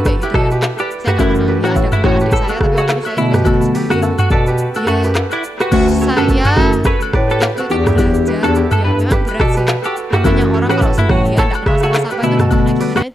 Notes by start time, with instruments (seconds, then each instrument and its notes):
Already playing: bass clarinet G2, kora E4 F#4 A4 B4
0.05 kick, cross-stick, shaker
0.22 kora E4 G4, high agogo, shaker
0.34 bass clarinet B2, clean electric guitar A4, kick, cross-stick
0.51 kora G4 B4, shaker
0.62 cross-stick, clap, low woodblock, shaker
0.78 clean electric guitar G4, kora B4 D5, high agogo, shaker
0.91 shaker
1.07 clean electric guitar F#4, kora G4 B4, cross-stick, mid tom, shaker
1.19 bass clarinet F#2, fm electric piano E3 A3 C#4 F#4, clean electric guitar E4, kora F#4 A4, kick, high agogo, shaker
1.35 shaker
1.48 kora G4 B4
1.64 bass clarinet A2, fm electric piano E3 A3 C#4 F#4, clean electric guitar F#4, cross-stick, high agogo, shaker
1.76 kora F#4 A4, kick, low woodblock, shaker
1.92 clean electric guitar E4, mid tom, high agogo, shaker
2.04 bass clarinet A2, fm electric piano E3 A3 C#4 F#4, clean electric guitar F#4, kora A4 C#5, kick, cross-stick
2.20 kora G4 B4, shaker
2.31 clean electric guitar A4, kick, cross-stick, shaker
2.48 kora F#4 A4, high agogo, shaker
2.61 bass clarinet C#3, kick, cross-stick
2.77 clean electric guitar F#4, kora A4 C#5, shaker
2.89 cross-stick, clap, low woodblock, shaker
3.05 kora C#5 E5, high agogo, shaker
3.17 bass clarinet B2, fm electric piano D3 A3 B3 F#4, clean electric guitar E4, shaker
3.34 kora G4 B4, cross-stick, mid tom, shaker
3.45 fm electric piano D3 A3 B3 F#4, kora F#4 A4, kick, high agogo, shaker
3.62 shaker
3.75 kora G4 B4, open hi-hat, shaker
3.90 bass clarinet F#2, fm electric piano D3 A3 B3 F#4, clean electric guitar F#4, cross-stick, high agogo, shaker
4.02 kora F#4 A4, low woodblock, shaker
4.18 clean electric guitar F#4, mid tom, high agogo, shaker
4.30 bass clarinet B2, clean electric guitar A4, kora B4 D5, kick, shaker
4.46 kora G4 B4, shaker
4.58 shaker
4.74 kora F#4 A4, high agogo, shaker
4.87 bass clarinet F#2, clean electric guitar F#4, cross-stick, shaker
5.04 kora G4 B4, shaker
5.15 cross-stick, clap, low woodblock, shaker
5.31 clean electric guitar E4, kora B4 D5, high agogo, shaker
5.44 shaker
5.60 clean electric guitar F#4, kora G4 B4, cross-stick, shaker
5.71 bass clarinet D2, fm electric piano D3 A3 C#4 F#4, clean electric guitar F#4, kora F#4 A4, kick, crash, high agogo, shaker
5.88 shaker
6.01 kora A4 C#5
6.16 bass clarinet F#2, fm electric piano D3 A3 C#4 F#4, kora G4 B4, clean electric guitar A4, cross-stick, high agogo, shaker
6.29 kora F#4 A4, kick, shaker
6.45 clean electric guitar F#4, mid tom, high agogo, shaker
6.57 bass clarinet F#2, fm electric piano D3 A3 C#4 F#4, clean electric guitar A4, kick, cross-stick
6.73 shaker
6.84 kora A4 C#5, clean electric guitar B4, kick, cross-stick, shaker
7.01 high agogo, shaker
7.13 bass clarinet A2, kora B4 D5, kick, cross-stick
7.30 kora G4 B4, clean electric guitar A4, shaker
7.41 cross-stick, clap, low woodblock, shaker
7.58 kora F#4 A4, high agogo, shaker
7.70 bass clarinet E2, fm electric piano E3 B3 D4 G4, clean electric guitar G4, shaker
7.86 kora E4 G4, cross-stick, mid tom, shaker
7.98 fm electric piano E3 B3 D4 G4, kora E4 G4, kick, high agogo, shaker
8.14 shaker
8.28 kora G4 B4
8.43 bass clarinet E2, fm electric piano E3 B3 D4 G4, kora F#4 A4, clean electric guitar A4, cross-stick, high agogo, shaker
8.55 kora E4 G4, shaker
8.71 clean electric guitar A4, mid tom, high agogo, shaker
8.83 bass clarinet G2, clean electric guitar B4
8.99 shaker
9.11 kora G4 B4, kick, cross-stick, shaker
9.27 high agogo, shaker
9.40 bass clarinet B2, clean electric guitar A4, kora B4 D5, kick, cross-stick
9.56 kora G4 B4, shaker
9.68 cross-stick, clap, low woodblock, shaker
9.84 kora F#4 A4, clean electric guitar G4, high agogo, shaker
9.96 shaker
10.13 kora E4 G4, clean electric guitar F#4, cross-stick, mid tom, shaker
10.24 bass clarinet F#2, fm electric piano E3 A3 C#4 F#4, clean electric guitar E4, kora F#4 A4, kick, high agogo, shaker
10.41 shaker
10.54 kora A4 C#5
10.69 bass clarinet A2, fm electric piano E3 A3 C#4 F#4, clean electric guitar F#4, kora G4 B4, cross-stick, high agogo, shaker
10.81 kora F#4 A4, kick, shaker
10.97 clean electric guitar E4, mid tom, high agogo, shaker
11.09 bass clarinet A2, fm electric piano E3 A3 C#4 F#4, clean electric guitar F#4, kick, cross-stick
11.26 shaker
11.37 clean electric guitar A4, kora A4 C#5, kick, cross-stick, shaker
11.54 high agogo, shaker
11.66 bass clarinet C#3, kora C#5 E5, kick, cross-stick
11.83 clean electric guitar F#4, kora A4 C#5, shaker
11.94 cross-stick, clap, low woodblock, shaker
12.10 kora G4 B4, high agogo, shaker
12.22 bass clarinet B2, fm electric piano D3 A3 B3 F#4, clean electric guitar E4, shaker
12.39 kora F#4 A4, cross-stick, mid tom, shaker
12.51 fm electric piano D3 A3 B3 F#4, kora F#4 A4, kick, high agogo, shaker
12.67 shaker
12.80 kora B4 D5, open hi-hat, shaker
12.95 bass clarinet F#2, fm electric piano D3 A3 B3 F#4, clean electric guitar F#4, kora G4 B4, cross-stick, high agogo, shaker